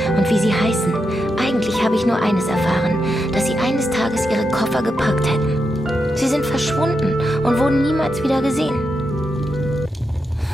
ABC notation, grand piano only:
X:1
M:3/4
L:1/8
Q:1/4=74
K:Ddor
V:1 name="Grand piano"
[Gg]2 [dd']2 [Bb]2 | [Aa]2 [Gg]2 [Aa]2 | [cc']2 [ff']2 [ee']2 | [dd']3 [Bb] z2 |]
V:2 name="Grand piano" clef=bass
(3E,, B,, ^F, (3A, D A, (3F, B,, F, | (3E,, C, G, (3A, C A, (3G, C, G, | (3D,, A,, A, (3A,, D A, (3A,, A, A,, | (3D,, D, G, (3A, B, A, (3G, D, G, |]